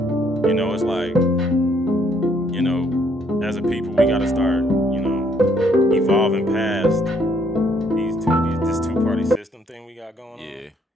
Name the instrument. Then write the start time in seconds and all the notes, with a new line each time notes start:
felt piano
Already playing: D2 A2 A3 D4 F4 D5 E5
0.09 D4
0.44 A3 A4
0.81 F4
1.15 F2 C5
1.51 C4
1.87 G#3
2.22 F4
2.58 C3
2.92 C4
3.29 G#3
3.64 F4
3.98 C2 D5
4.36 C4
4.70 G3
5.05 E4
5.39 G2 C5
5.57 A#4
5.73 C4 G4
5.91 A4
6.09 G3 G4
6.47 E4
6.84 A1 C5
7.20 E4
7.55 A3
7.90 E4
8.27 E2 A5 E6
8.33 E6
8.62 E4
8.96 A3
9.31 E4 C5